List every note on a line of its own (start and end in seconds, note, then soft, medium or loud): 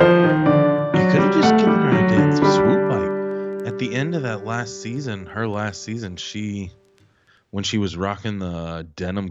0.00 0.22 F3 medium
0.00 0.29 C5 medium
0.23 0.46 D#3 medium
0.46 0.75 D3 medium
0.46 1.39 D5 medium
0.94 1.17 F#3 medium
1.18 1.42 G3 medium
1.43 1.66 A3 medium
1.43 2.40 F#5 medium
1.67 1.91 G3 medium
1.92 2.16 F#3 medium
2.17 2.42 D3 medium
2.42 6.94 G3 medium
2.42 6.97 D4 medium
2.42 6.97 G4 medium
2.42 6.94 B5 medium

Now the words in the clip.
they didn't. You could have just given her a dance swoop bike. At the end of that last season, her last season, she when she was rocking the denim